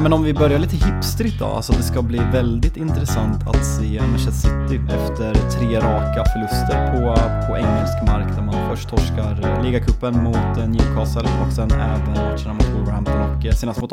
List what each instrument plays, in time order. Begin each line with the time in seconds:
Already playing: fingered electric bass G#1, clav G#2
0.16 closed hi-hat
0.36 fingered electric bass F1, clav F2, clean electric guitar G#3 C#4, open hi-hat
0.62 closed hi-hat
0.81 fingered electric bass F#1, clav F#2, kick, closed hi-hat
1.06 closed hi-hat
1.26 clean electric guitar F#3 A3 C#4, closed hi-hat
1.72 fingered electric bass E1, clav E2, kick, snare, closed hi-hat
1.97 closed hi-hat
2.16 fingered electric bass F#1, clav F#2, clean electric guitar F#3 A3 C#4, closed hi-hat
2.63 kick, closed hi-hat
2.88 fingered electric bass E1, clav E2, closed hi-hat
3.07 fingered electric bass F#1, clav F#2, clean electric guitar F#3 A3 C#4, closed hi-hat
3.33 closed hi-hat
3.53 fingered electric bass C#2, clav C#3, kick, snare, closed hi-hat
3.79 closed hi-hat
3.98 fingered electric bass C2, clav C3, clean electric guitar F#3 A3 C#4, open hi-hat
4.25 closed hi-hat
4.44 fingered electric bass C#2, clav C#3, kick, closed hi-hat
4.70 closed hi-hat
4.89 clean electric guitar E3 G#3 C#4, flugelhorn B4, closed hi-hat
5.15 closed hi-hat
5.35 fingered electric bass B1, clav B2, flugelhorn C#5, kick, snare, closed hi-hat
5.60 closed hi-hat
5.80 fingered electric bass C#2, clav C#3, clean electric guitar E3 G#3 C#4, flugelhorn E5, closed hi-hat
6.05 closed hi-hat
6.25 flugelhorn F#5, kick, closed hi-hat
6.51 fingered electric bass B1, clav B2, closed hi-hat
6.70 fingered electric bass C#2, clav C#3, clean electric guitar E3 G#3 C#4, closed hi-hat
6.96 flugelhorn E5, closed hi-hat
7.04 flugelhorn F#5
7.10 flugelhorn E5
7.16 fingered electric bass G#1, clav G#2, kick, snare, closed hi-hat
7.41 closed hi-hat
7.61 fingered electric bass F1, clav F2, clean electric guitar E3 G#3 C#4, flugelhorn E5, open hi-hat
8.07 fingered electric bass F#1, clav F#2, kick, closed hi-hat
8.32 closed hi-hat
8.52 clean electric guitar F#3 A3 C#4, closed hi-hat
8.97 fingered electric bass E1, clav E2, kick, snare, closed hi-hat
9.23 closed hi-hat
9.42 fingered electric bass F#1, clav F#2, clean electric guitar F#3 A3 C#4, closed hi-hat
9.88 kick, closed hi-hat
10.13 fingered electric bass E1, clav E2, closed hi-hat
10.33 fingered electric bass F#1, clav F#2, clean electric guitar F#3 A3 C#4, closed hi-hat
10.59 closed hi-hat
10.79 fingered electric bass C#2, clav C#3, kick, snare, closed hi-hat
11.04 closed hi-hat
11.24 fingered electric bass C2, clav C3, clean electric guitar F#3 A3 C#4, snare, open hi-hat
11.50 closed hi-hat
11.70 fingered electric bass C#2, clav C#3, kick, closed hi-hat
11.95 closed hi-hat
12.15 clean electric guitar E3 G#3 C#4, closed hi-hat
12.41 closed hi-hat
12.60 fingered electric bass B1, clav B2, kick, snare, closed hi-hat
12.86 closed hi-hat
13.06 fingered electric bass C#2, clav C#3, clean electric guitar E3 G#3 C#4, closed hi-hat
13.51 kick, closed hi-hat
13.77 clav B2, closed hi-hat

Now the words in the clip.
men om vi börjar lite hipstrigt då. Alltså det ska bli väldigt intressant att se Manchester City efter tre raka förluster på, på engelsk mark där man först torskar ligacupen mot eh, Newcastle och sen även matcherna mot Wolverhampton och senast mot